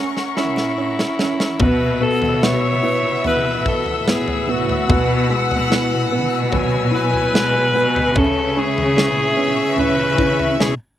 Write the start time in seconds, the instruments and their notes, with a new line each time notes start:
Already playing: grand piano C#4, string section C#4 A#4 E5 F#5 C#6
0.17 snare
0.37 grand piano C#4, alto saxophone E4, snare
0.57 snare
0.78 grand piano C#4
0.99 snare
1.19 grand piano C#4, snare
1.40 snare
1.59 nylon-string guitar B2, cello section B2, grand piano B3, string section B4 F#5 E6, alto saxophone B4, violin section E5, kick, floor tom
2.00 nylon-string guitar B3, grand piano B3, alto saxophone A4
2.22 cello section B2, floor tom
2.42 grand piano B3, nylon-string guitar F#4, alto saxophone C#5, snare
2.82 cello section B2, grand piano B3, nylon-string guitar E4
3.24 nylon-string guitar E3, grand piano B3, alto saxophone B4, floor tom
3.65 grand piano B3, nylon-string guitar F#4, alto saxophone A4, kick
3.86 floor tom
4.07 cello section A2, nylon-string guitar B3, grand piano B3, alto saxophone G#4, snare
4.28 floor tom
4.47 cello section A2, grand piano B3, nylon-string guitar E4, alto saxophone F#4
4.69 floor tom
4.88 nylon-string guitar B2, cello section B2, grand piano B3, violin section F#5, string section G#5, kick, floor tom
5.29 nylon-string guitar G#3, grand piano B3
5.51 cello section B2, floor tom
5.70 grand piano B3, nylon-string guitar E4, snare
6.11 cello section B2, nylon-string guitar B3, grand piano B3
6.51 nylon-string guitar F#3, grand piano B3, violin section G#5, kick, floor tom
6.91 grand piano B3, nylon-string guitar E4, alto saxophone B4
7.13 floor tom
7.32 cello section B2, nylon-string guitar G#3, grand piano B3, snare
7.74 cello section B2, nylon-string guitar B3, grand piano B3
7.96 floor tom
8.15 nylon-string guitar C#3, cello section C#3, grand piano C#4, alto saxophone A4, violin section E5, string section E5 C#6, kick, floor tom
8.56 nylon-string guitar G#3, grand piano C#4, alto saxophone G#4
8.77 cello section C#3, floor tom
8.96 grand piano C#4, nylon-string guitar E4, snare
9.36 cello section C#3, nylon-string guitar B3, grand piano C#4
9.78 nylon-string guitar E3, grand piano C#4, alto saxophone B4, floor tom
10.17 grand piano C#4, nylon-string guitar E4, kick
10.39 floor tom
10.59 cello section B2, nylon-string guitar G#3, grand piano C#4, alto saxophone G#4, snare